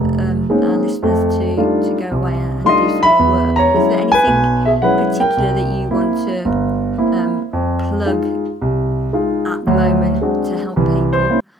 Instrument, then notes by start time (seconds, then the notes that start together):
grand piano
Already playing: F1
0.50 G#3 A#3 C4 C#4 D#4
1.02 F2 A3
1.57 G3 A3 D4 D#4 F4
2.11 C2
2.64 G3 A3 D4 D#4 F4 C6
2.69 D#5
3.03 E5 B5
3.19 E2
3.56 C#5 A#5
3.74 F#3 G#3 C#4 E4
4.12 B4 G#5
4.27 B1
4.65 G#4 E5
4.82 F#3 G#3 C#4 E4 B4 F#5
5.20 A#4 G5
5.37 C2
5.91 A#3 C4 E4
6.45 G1
6.98 A#3 C4 E4
7.53 F2
8.06 G#3 D#4 F4
8.61 C2
9.13 G#3 D#4 F4
9.67 D2 F#3
10.22 G#3 C4 D4 F#4
10.76 C2 E3
11.13 C5
11.30 A#3 C4 C#4 E4